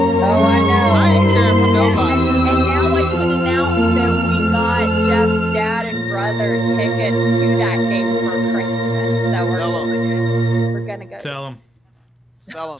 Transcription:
0.00 0.89 F#2 soft
0.00 0.38 A#3 soft
0.00 0.89 C#4 soft
0.00 1.95 A#4 soft
0.00 0.89 C#5 soft
0.00 0.39 A#5 medium
0.39 0.89 G#3 soft
0.39 0.88 C#6 medium
0.89 1.93 G2 soft
0.89 1.42 G3 soft
0.89 1.94 E4 soft
0.89 1.94 C5 soft
0.89 1.95 C6 medium
1.42 1.96 A#3 soft
1.95 3.12 E2 soft
1.95 3.12 C4 soft
1.95 2.52 E4 soft
1.95 3.12 G4 soft
1.95 3.10 C5 soft
1.95 3.13 E6 medium
2.53 3.12 G4 soft
3.12 5.56 F2 soft
3.12 3.74 C4 soft
3.12 4.42 F4 soft
3.12 4.40 A4 soft
3.12 5.91 F6 medium
3.77 4.42 A#3 soft
4.41 5.54 A3 soft
4.41 5.54 A4 soft
4.41 5.57 A4 soft
4.41 5.54 C5 soft
5.90 10.58 A#2 soft
5.90 10.58 A#3 soft
5.90 10.58 F4 soft
5.90 10.58 A#4 soft
5.90 10.58 C#5 soft
5.90 10.57 A#6 soft

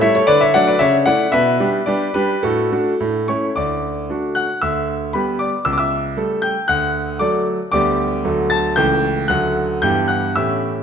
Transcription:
0.01 0.21 G3 medium
0.01 0.21 A3 medium
0.01 0.22 E4 medium
0.01 0.14 C#5 medium
0.01 0.15 E5 loud
0.15 0.28 A4 medium
0.15 0.28 C#5 medium
0.27 0.53 D3 medium
0.27 0.40 B4 medium
0.27 0.41 D5 loud
0.41 0.54 C#5 medium
0.41 0.54 E5 loud
0.54 0.73 F#3 medium
0.54 0.74 A3 medium
0.54 0.74 D4 medium
0.54 0.66 D5 medium
0.54 0.67 F#5 loud
0.67 0.80 B4 medium
0.67 0.80 D5 medium
0.79 1.06 C#3 medium
0.79 1.05 C#5 medium
0.79 0.95 E5 loud
1.06 1.25 A3 medium
1.06 1.26 E4 medium
1.06 1.31 D5 medium
1.06 1.32 F#5 loud
1.32 1.59 B2 medium
1.32 1.83 B4 medium
1.32 1.86 E5 loud
1.60 1.79 G3 medium
1.60 1.80 D4 medium
1.60 1.80 G4 medium
1.86 2.07 G3 medium
1.86 2.07 D4 medium
1.86 2.08 G4 medium
1.86 2.12 B4 medium
1.86 2.12 D5 medium
2.14 2.36 G3 medium
2.14 2.36 D4 medium
2.14 2.42 G4 medium
2.14 2.40 B4 medium
2.43 2.72 A2 medium
2.43 2.71 F#4 medium
2.43 3.29 A4 medium
2.72 2.93 A3 soft
2.72 2.93 D4 soft
2.72 2.93 F#4 medium
3.00 3.28 A2 medium
3.28 3.49 A3 soft
3.28 3.49 C#4 medium
3.28 3.49 E4 medium
3.28 3.55 C#5 medium
3.28 3.53 C#6 medium
3.56 4.08 D2 medium
3.56 4.32 D5 medium
3.56 4.04 D6 medium
4.10 4.48 A3 soft
4.10 4.48 D4 soft
4.10 4.48 F#4 soft
4.35 4.60 F#5 medium
4.35 4.51 F#6 medium
4.62 5.13 D2 medium
4.62 5.11 E5 medium
4.62 5.10 E6 medium
5.13 5.51 G3 soft
5.13 5.51 B3 soft
5.13 5.52 G4 soft
5.13 5.38 B4 soft
5.13 5.37 B5 medium
5.39 5.64 D5 medium
5.39 5.63 D6 medium
5.65 6.15 C#2 medium
5.65 5.72 E6 medium
5.73 5.79 D6 medium
5.78 6.39 E5 medium
5.78 6.38 E6 medium
6.17 6.54 G3 soft
6.17 6.55 A3 soft
6.17 6.55 A4 medium
6.42 6.67 G5 medium
6.42 6.66 G6 medium
6.68 7.19 D2 medium
6.68 7.17 F#5 medium
6.68 6.99 F#6 medium
7.19 7.57 F#3 soft
7.19 7.58 A3 soft
7.19 7.58 A4 medium
7.19 7.44 D5 medium
7.19 7.43 D6 medium
7.72 8.23 D2 medium
7.72 8.20 G3 soft
7.72 8.21 B3 soft
7.72 8.21 G4 medium
7.72 8.47 D5 medium
7.72 8.19 D6 medium
8.25 8.76 D2 medium
8.25 8.73 F#3 soft
8.25 8.73 A3 soft
8.25 8.74 A4 soft
8.50 8.75 A5 medium
8.50 8.76 A6 medium
8.76 9.28 C#2 medium
8.76 9.25 E3 medium
8.76 9.26 A3 medium
8.76 9.26 A4 medium
8.76 9.26 G5 medium
8.76 9.29 G6 loud
9.28 9.81 D2 medium
9.28 9.78 F#3 soft
9.28 9.79 A3 soft
9.28 9.79 A4 medium
9.28 9.79 F#5 medium
9.28 9.82 F#6 medium
9.82 10.35 G2 medium
9.82 10.32 E3 medium
9.82 10.33 B3 soft
9.82 10.33 G4 soft
9.82 10.08 G5 medium
9.82 9.98 G6 medium
10.08 10.34 F#5 medium
10.08 10.35 F#6 medium
10.36 10.82 A2 medium
10.36 10.82 E3 soft
10.36 10.82 C#4 soft
10.36 10.82 G4 soft
10.36 10.82 E5 medium
10.36 10.82 E6 medium

